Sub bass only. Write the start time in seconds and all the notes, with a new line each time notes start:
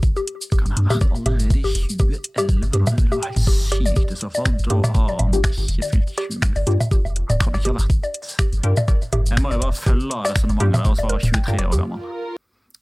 0.03 G1
0.66 G1
0.77 G2
1.26 G1
1.64 G1
1.75 F1
2.63 G1
2.73 G2
3.36 G1
3.96 G1
4.59 G1
4.70 G2
5.19 G1
5.58 G1
5.68 F1
6.56 G1
6.67 G2
7.05 F1
7.30 D1
7.54 G1
7.79 G1
7.90 G1
8.53 G1
8.63 G2
9.13 G1
9.51 G1
9.62 F1
10.49 G1
10.60 G2
10.98 F1
11.23 D1
11.48 G2
11.59 F1
11.72 G2